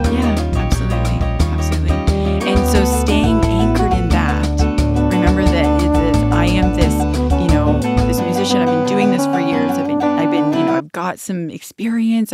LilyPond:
<<
  \new Staff \with { instrumentName = "Cavaquinho" } { \time 4/4 \key d \major \tempo 4 = 89 <ees' g' des'' ees''>16 <g' des'' ees''>16 r16 <g' des'' ees''>16 <ees' g' des'' ees''>16 <g' des'' ees''>8 <g' des'' ees''>16 <ees' g' des'' ees''>16 <g' des'' ees''>16 r16 <g' des'' ees''>8 <g' des'' ees''>16 <ees' g' des'' ees''>16 <g' des'' ees''>16 | <d' a' b' fis''>16 <a' b' fis''>16 r16 <a' b' fis''>16 <d' a' b' fis''>16 <a' b' fis''>8 <a' b' fis''>16 <d' a' b' fis''>16 <a' b' fis''>16 r16 <a' b' fis''>8 <a' b' fis''>16 <d' a' b' fis''>16 <a' b' fis''>16 | <d' a' b' fis''>16 <a' b' fis''>16 r16 <a' b' fis''>16 <d' a' b' fis''>16 <a' b' fis''>8 <a' b' fis''>16 <d' a' b' fis''>16 <a' b' fis''>16 r16 <a' b' fis''>8 <a' b' fis''>16 <d' a' b' fis''>16 <a' b' fis''>16 | <d' g' b' fis''>16 <g' b' fis''>16 r16 <g' b' fis''>16 <d' g' b' fis''>16 <g' b' fis''>8 <g' b' fis''>16 <d' g' b' fis''>16 <g' b' fis''>16 r16 <g' b' fis''>8 <g' b' fis''>16 <d' g' b' fis''>16 <g' b' fis''>16 | }
  \new Staff \with { instrumentName = "Trombone" } { \time 4/4 \key d \major bes8 r2 r8 g8 b8~ | b8 d'16 e'8. fis'8 d'2~ | d'2~ d'8 b16 cis'16 d'8 b8~ | b8 b4 cis'4 d'16 d'8. e'8 | }
  \new Staff \with { instrumentName = "Nylon-string guitar" } { \time 4/4 \key d \major << { <g des' f'>8 <g des' f'>8 r16 <g des' f'>8. <g des' f'>8 r16 <g des' f'>8 <g des' f'>8. | <a b fis'>8 <a b fis'>8 r16 <a b fis'>8. <a b fis'>8 r16 <a b fis'>8 <a b fis'>8. | <a b fis'>4 <a b fis'>8. r16 <a b fis'>16 r16 <a b fis'>8 r16 <a b fis'>8. | <fis b d'>8 <fis b d'>8. <b d'>8. <fis b>8 r16 <b d'>8. <fis b d'>16 r16 | } \\ { ees4 bes,4 ees4 r4 | d4 a,4 d4 a,4 | d4 a,4 d4 a,4 | g,4 d4 g,4 d4 | } >> }
  \new Staff \with { instrumentName = "Fingered electric bass" } { \clef bass \time 4/4 \key d \major ees,8. bes,,16 bes,,8. bes,,16 ees,4 ees,8 r16 ees,16 | d,8. a,,16 a,,8. a,,16 d,4 d,8 r16 d,16 | d,8. a,,16 a,,8. a,,16 d,4 d,8 r16 a,,16 | r1 | }
  \new DrumStaff \with { instrumentName = "Drums" } \drummode { \time 4/4 <hh bd ss>16 hh16 <hh ss>16 <hh bd>16 <hh bd ss>16 hh16 <hh ss>16 bd16 <hh bd ss>8 <hh ss>16 <hh bd>16 <hh bd ss>8 hh16 <bd ss>16 | <hh bd ss>16 hh16 <hh ss>16 bd16 <hh bd ss>16 hh16 <hh ss>16 bd16 <hh bd ss>16 hh16 <hh ss>16 <hh bd>16 <hh bd ss>16 hh16 hh16 <bd ss>16 | <hh bd ss>16 hh16 <hh ss>16 <hh bd>16 <hh bd ss>16 hh16 <hh ss>16 bd16 <hh bd ss>8 <hh ss>16 <hh bd>16 <hh bd ss>8 hh16 <bd ss>16 | r4 r4 r4 r4 | }
>>